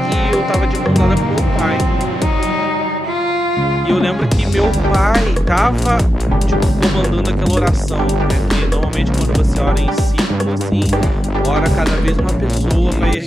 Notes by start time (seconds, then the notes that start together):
Already playing: C3 F3 C4 D4, riser
0.12 kick, closed hi-hat
0.33 cross-stick, closed hi-hat
0.54 kick, closed hi-hat
0.75 closed hi-hat
0.86 cross-stick
0.96 A#2 G3 A#3 D#4, kick, closed hi-hat
1.17 closed hi-hat
1.38 C4, kick, closed hi-hat
1.59 closed hi-hat
1.80 kick, closed hi-hat
2.01 closed hi-hat
2.22 D#4, kick, closed hi-hat
2.43 closed hi-hat
3.06 F4
3.90 high tom
4.00 high tom
4.21 mid tom
4.31 G1, kick, closed hi-hat, crash, sub drop
4.52 closed hi-hat
4.63 G3 D4 G4
4.74 closed hi-hat
4.84 G3 D4 G4
4.94 kick, open hi-hat
5.15 F1, snare, closed hi-hat
5.26 cross-stick
5.36 cross-stick, closed hi-hat
5.47 A#1, kick, cross-stick
5.57 closed hi-hat
5.78 closed hi-hat
5.82 closed hi-hat
5.85 closed hi-hat
5.99 kick, closed hi-hat
6.20 closed hi-hat
6.31 G1 G3 D4 G4
6.41 closed hi-hat
6.52 G1 G3 D4 G4
6.62 kick, open hi-hat
6.83 snare, closed hi-hat
7.04 cross-stick, closed hi-hat
7.15 G1
7.25 closed hi-hat
7.46 G2, kick, closed hi-hat
7.50 closed hi-hat
7.53 cross-stick, closed hi-hat
7.57 closed hi-hat
7.67 G1, kick, closed hi-hat
7.88 closed hi-hat
7.99 G3 D4 G4
8.09 closed hi-hat
8.20 G3 D4 G4
8.30 kick, open hi-hat
8.51 F1, snare, closed hi-hat
8.62 cross-stick
8.72 cross-stick, closed hi-hat
8.83 A#1, kick, cross-stick
8.93 closed hi-hat
9.14 closed hi-hat
9.18 closed hi-hat
9.21 closed hi-hat
9.25 closed hi-hat
9.35 kick, closed hi-hat
9.56 closed hi-hat
9.67 G1 G3 D4 G4
9.77 closed hi-hat
9.88 G3 D4 G4
9.98 kick, open hi-hat
10.19 snare, closed hi-hat
10.30 G2
10.40 cross-stick, closed hi-hat
10.61 closed hi-hat
10.72 G2
10.82 kick, closed hi-hat
10.86 closed hi-hat
10.89 G3 D4 G4, cross-stick, closed hi-hat
11.03 G1, kick, closed hi-hat
11.24 closed hi-hat
11.35 G3 D4 G4
11.45 closed hi-hat
11.56 G3 D4 G4
11.66 kick, open hi-hat
11.87 F1, snare, closed hi-hat
11.98 cross-stick
12.08 cross-stick, closed hi-hat
12.19 A#1, kick, cross-stick
12.29 closed hi-hat
12.50 closed hi-hat
12.53 closed hi-hat
12.57 closed hi-hat
12.61 closed hi-hat
12.71 kick, closed hi-hat
12.92 closed hi-hat
13.02 G1 G3 D4 G4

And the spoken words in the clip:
e eu tava de mão dada com meu pai. E eu lembro que meu pai tava, tipo, comandando aquela oração, né? Que normalmente quando você ora em círculo, assim, ora cada vez uma pessoa, vai Isso.